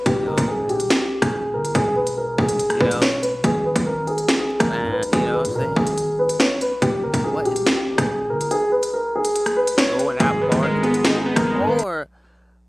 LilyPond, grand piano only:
\new Staff \with { instrumentName = "Grand piano" } { \time 4/4 \key gis \minor \tempo 4 = 142 g'8 ais'8 gis'8 g'8. g'8 gis'8. ais'8 | gis'8 b'8 ais'8 gis'4 b'8 cis''8 b'8 | gis'8 b'8 ais'8 gis'8. gis'8 ais'8. b'8 | gis'8 b'8 ais'8 gis'4 b'8 cis''8 b'8 |
g'8 ais'8 gis'8 g'8. g'8 gis'8. ais'8 | gis'8 b'8 ais'8 gis'4 b'8 cis''8 b'8 | gis'8 b'8 ais'8 gis'8. gis'8 ais'8. b'8 | }